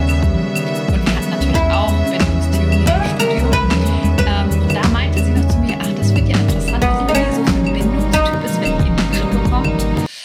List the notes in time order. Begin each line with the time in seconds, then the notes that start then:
Already playing: D#2 C#3 D#3 G3 B3 E5
0.09 cabasa, claves
0.22 G3, kick, cabasa
0.42 G3
0.55 D#3, cabasa, claves
0.75 cabasa
0.88 kick, cabasa
1.07 A#1, snare, claves
1.21 G3, cabasa
1.40 C#2 C#4, cabasa
1.54 E2 E4, kick, cabasa
1.73 claves
1.87 E2 G#3, cabasa
2.06 C#4, cabasa
2.20 E2 E3, kick, snare, cabasa, claves
2.53 G3, high bongo, cabasa
2.72 G3, high conga, cabasa, claves
2.86 D#3 G#4, kick, cabasa
3.06 low conga
3.19 A#4, cabasa, claves
3.38 C#2, cabasa
3.52 G#3 B4, kick, low conga, cabasa
3.71 E2 C#4, snare, claves
3.85 D#3, cabasa
4.04 E2, high conga, cabasa
4.18 E2 G3 B4, kick, cabasa, claves
4.37 G3
4.51 E2 D#3, cabasa
4.70 low conga, cabasa, claves
4.84 E2, kick, snare, cabasa
5.16 G#3, high bongo, cabasa, claves
5.36 C#4, high conga, cabasa
5.50 D#3, kick, cabasa
5.68 high bongo, high conga, claves
5.82 G3, high conga, cabasa
6.02 G#2 G3, cabasa
6.16 D#3, kick, cabasa, claves
6.35 snare
6.48 E1, low conga, cabasa
6.68 B1, high bongo, cabasa, claves
6.81 G#1 B2 G#3 A#3 B3 D#4, kick, cabasa
7.01 C#4
7.09 D#4
7.15 G#1 D#3 C#4, cabasa, claves
7.34 cabasa
7.48 G#1 G3, kick, snare, cabasa
7.67 G3, claves
7.81 D#3, high bongo, cabasa
7.99 high conga, cabasa
8.13 D#4, kick, cabasa, claves
8.33 low conga
8.47 G#3, cabasa
8.65 D#1 C#4, cabasa, claves
8.79 D#3, kick, low conga, cabasa
8.98 G#1, snare
9.13 G3, cabasa, claves
9.32 G#1 G3, high conga, cabasa
9.45 G#1 D#3, kick, cabasa
9.64 low conga, claves
9.78 G#1, cabasa
9.97 low conga, cabasa